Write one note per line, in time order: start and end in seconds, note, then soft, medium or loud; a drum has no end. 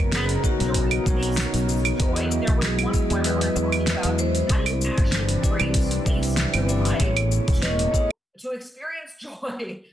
0.00 0.35 F#1 medium
0.00 1.98 C#3 medium
0.00 0.39 B3 medium
0.00 1.96 B3 medium
0.00 0.40 D#4 medium
0.00 1.98 D#4 medium
0.00 0.40 F#4 medium
0.00 0.15 A#4 medium
0.00 0.41 A#4 medium
0.00 1.98 A#4 medium
0.00 0.41 C#5 medium
0.12 0.45 G#4 medium
0.12 snare loud
0.12 open hi-hat medium
0.12 shaker soft
0.29 open hi-hat soft
0.43 1.02 B3 medium
0.43 1.03 D#4 medium
0.43 1.03 F#4 medium
0.43 1.65 F#4 medium
0.43 1.03 A#4 medium
0.43 1.03 C#5 medium
0.43 kick medium
0.43 shaker medium
0.60 0.97 B1 medium
0.60 open hi-hat soft
0.60 shaker soft
0.74 kick medium
0.74 open hi-hat medium
0.74 shaker soft
0.91 open hi-hat soft
0.91 claves medium
1.04 1.44 B1 medium
1.04 1.95 B3 medium
1.04 1.96 D#4 medium
1.04 1.97 F#4 medium
1.04 1.97 A#4 medium
1.04 kick medium
1.04 shaker medium
1.09 1.98 C#5 loud
1.23 open hi-hat soft
1.23 shaker soft
1.37 snare medium
1.37 open hi-hat medium
1.37 shaker soft
1.54 1.91 B1 medium
1.54 open hi-hat soft
1.54 shaker soft
1.69 shaker medium
1.85 open hi-hat soft
1.85 claves medium
1.85 shaker soft
1.98 2.38 E2 medium
1.98 4.48 F#3 medium
1.98 4.48 G#3 medium
1.98 2.89 B3 medium
1.98 2.90 E4 medium
1.98 4.48 E4 medium
1.98 2.90 F#4 medium
1.98 2.91 G#4 medium
1.98 kick loud
1.98 open hi-hat medium
1.98 shaker soft
2.02 2.91 D#5 medium
2.16 open hi-hat soft
2.32 shaker medium
2.47 2.85 B1 medium
2.47 kick loud
2.47 open hi-hat soft
2.47 shaker soft
2.62 3.22 G#4 medium
2.62 snare loud
2.62 open hi-hat medium
2.62 shaker soft
2.79 open hi-hat soft
2.79 claves medium
2.91 4.45 B3 medium
2.91 4.46 E4 medium
2.91 4.46 F#4 medium
2.91 4.47 G#4 medium
2.91 kick medium
2.91 shaker medium
2.96 4.48 D#5 medium
3.10 3.47 E2 medium
3.10 open hi-hat soft
3.10 shaker soft
3.24 4.15 B4 medium
3.24 open hi-hat medium
3.24 shaker soft
3.41 open hi-hat soft
3.56 3.94 E2 medium
3.56 shaker medium
3.72 open hi-hat soft
3.72 claves medium
3.72 shaker soft
3.87 snare medium
3.87 open hi-hat medium
3.87 shaker soft
4.03 4.41 E2 medium
4.03 open hi-hat soft
4.03 shaker soft
4.19 5.40 C5 loud
4.19 shaker medium
4.35 open hi-hat soft
4.35 shaker soft
4.47 4.88 C2 medium
4.47 6.97 C3 medium
4.47 6.97 E3 medium
4.47 5.39 C4 medium
4.47 6.97 D4 medium
4.47 5.40 E4 medium
4.47 5.40 G4 medium
4.47 5.41 C5 medium
4.47 kick loud
4.47 open hi-hat medium
4.47 shaker soft
4.52 5.41 D5 medium
4.66 open hi-hat soft
4.66 claves medium
4.66 shaker soft
4.81 shaker medium
4.98 5.35 G1 medium
4.98 kick loud
4.98 open hi-hat soft
4.98 shaker soft
5.12 snare medium
5.12 open hi-hat medium
5.12 shaker soft
5.29 open hi-hat soft
5.42 6.02 C4 medium
5.42 6.02 E4 medium
5.42 6.02 G4 medium
5.42 6.03 B4 medium
5.42 6.03 D5 medium
5.42 kick medium
5.42 shaker medium
5.60 5.97 C2 medium
5.60 open hi-hat soft
5.60 claves medium
5.60 shaker soft
5.74 kick medium
5.74 open hi-hat medium
5.74 shaker soft
5.91 open hi-hat soft
6.05 6.44 C2 medium
6.05 6.65 C4 medium
6.05 6.65 E4 medium
6.05 6.65 G4 medium
6.05 6.66 B4 medium
6.05 6.66 E5 medium
6.05 kick loud
6.05 shaker medium
6.23 open hi-hat soft
6.23 shaker soft
6.37 snare medium
6.37 open hi-hat medium
6.37 shaker soft
6.54 6.91 G1 medium
6.54 open hi-hat soft
6.54 claves medium
6.54 shaker soft
6.67 6.96 C4 medium
6.67 6.96 E4 medium
6.67 6.96 G4 medium
6.67 6.97 B4 medium
6.67 6.97 D5 medium
6.67 shaker medium
6.85 open hi-hat soft
6.85 shaker soft
6.97 7.38 A1 medium
6.97 8.11 A2 medium
6.97 7.89 B3 medium
6.97 8.11 C#4 medium
6.97 7.89 E4 medium
6.97 7.90 G#4 medium
6.97 7.91 A4 medium
6.97 7.65 C#5 medium
6.97 kick loud
6.97 open hi-hat medium
6.97 shaker soft
7.02 7.91 C#5 medium
7.17 open hi-hat soft
7.17 claves medium
7.32 shaker medium
7.48 7.85 E1 medium
7.48 kick loud
7.48 open hi-hat soft
7.48 shaker soft
7.62 8.11 D#5 medium
7.62 snare medium
7.62 open hi-hat medium
7.62 shaker soft
7.79 open hi-hat soft
7.91 8.11 B3 medium
7.91 8.11 E4 medium
7.91 8.11 G#4 medium
7.91 8.11 A4 medium
7.91 kick medium
7.91 shaker medium
7.96 8.11 C#5 medium